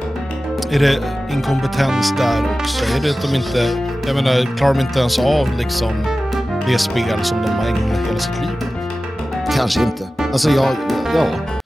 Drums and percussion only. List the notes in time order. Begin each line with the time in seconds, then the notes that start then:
0.01 high bongo, low bongo, high conga, low timbale
0.16 high conga, high timbale
0.30 high bongo, high conga, high timbale
0.44 high bongo, high conga, high timbale
0.58 high bongo, high conga, high timbale
0.73 high conga, low timbale
0.88 high bongo, high conga, low timbale
1.02 low bongo, high conga, low timbale
1.16 high conga, low timbale
1.30 low bongo, high conga, low timbale
1.45 high conga
1.59 high conga, high timbale
1.74 high conga, high timbale, low timbale
2.03 high conga, high timbale
2.16 high conga, high timbale
2.31 high conga, low timbale
2.45 high conga, high timbale
2.59 high conga, high timbale
2.74 high conga
2.88 high conga, high timbale, low timbale
3.03 high conga, high timbale
3.17 high conga, low conga, high timbale
3.32 high conga, low conga
3.46 high conga, high timbale, low timbale
3.61 high conga, high timbale
3.75 high conga
3.89 high conga, high timbale
4.03 high conga, high timbale, low timbale
4.31 high conga, high timbale
4.46 high conga, high timbale
4.60 high conga, low timbale
4.75 high conga, high timbale
4.89 high conga, high timbale
5.04 high conga
5.18 high conga, high timbale, low timbale
5.32 high conga, high timbale
5.46 high conga, low conga, high timbale
5.61 high conga
5.74 high conga, high timbale, low timbale
5.89 high conga, high timbale
6.04 high bongo, high conga
6.18 high conga, high timbale
6.32 high bongo, high conga, high timbale, low timbale
6.61 high bongo, high conga, high timbale
6.75 high conga, high timbale
6.89 high bongo, low bongo, high conga, low timbale
7.03 high conga, high timbale
7.18 high bongo, high conga, high timbale
7.32 high bongo, high conga
7.47 high bongo, high conga, high timbale, low timbale
7.61 high conga, high timbale
7.75 high bongo, high conga, low conga, high timbale
7.90 high bongo, high conga
8.04 high bongo, low bongo, high conga, high timbale, low timbale
8.19 high bongo, high conga, high timbale
8.32 high bongo, high conga
8.47 high conga, high timbale
8.61 high bongo, high conga, high timbale, low timbale
8.90 high bongo, high conga, high timbale
9.04 high conga, high timbale
9.18 high bongo, low bongo, high conga, low timbale
9.33 high conga, high timbale
9.46 low bongo, high conga, high timbale
9.76 low bongo, high conga, high timbale
10.19 low bongo, high conga, high timbale
10.47 low bongo, high conga, high timbale
10.62 high bongo, high conga
10.75 high bongo, high conga, high timbale
10.90 high bongo, high conga, high timbale, low timbale
11.05 high bongo, high conga
11.19 high bongo, high conga, high timbale
11.33 high bongo, high conga, high timbale
11.48 high bongo, low bongo, high conga, low timbale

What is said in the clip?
Är det inkompetens där också? Är det att de inte, jag menar, klarar de inte ens av liksom det spel som de har ägnat hela sitt liv åt? Kanske inte. Alltså, ja, ja.